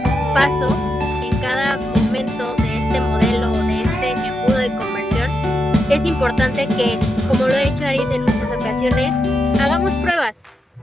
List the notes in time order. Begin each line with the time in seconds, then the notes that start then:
0.05 D2 D3 D4 B4 D5 A5, kick, snare
0.21 snare
0.30 A4
0.37 F#4 B5, snare
0.68 A3 F#4, kick, snare, hi-hat pedal
1.00 D4 A5, snare
1.32 A1 A2, kick, snare
1.64 F#4, snare
1.80 snare
1.95 A3, kick, snare, hi-hat pedal
2.27 D4, snare
2.58 D2 D3 D4 A4, kick, snare
2.74 snare
2.90 F#4, snare
3.21 A3 F#4, kick, snare, hi-hat pedal
3.53 D4, snare
3.69 snare
3.84 A1 A2 F#4, kick, snare
4.16 D4, snare
4.47 A3, kick, snare, hi-hat pedal
4.80 D4 G4, snare
5.11 D2 D3 D4 A4, kick, snare
5.26 snare
5.43 F#4, snare
5.74 A3 F#4, kick, snare, hi-hat pedal
6.06 D4, snare
6.37 A1 A2, kick, snare
6.54 snare
6.69 F#4, snare
6.86 snare
7.01 A3, kick, snare, hi-hat pedal
7.17 snare
7.33 B3, snare
7.48 D4, snare
7.64 G1 G2, kick, snare
7.96 B4 D5, snare
8.27 D3 A4 D5, kick, snare, hi-hat pedal
8.52 B4
8.59 B3, snare
8.90 D2 G2 D5 G5, kick, snare
9.22 G4, snare
9.54 D3, kick, snare, hi-hat pedal
9.86 D4, snare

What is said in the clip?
paso, en cada momento de este modelo o de este embudo de conversión, es importante que, como lo he hecho Arit en muchas ocasiones, hagamos pruebas.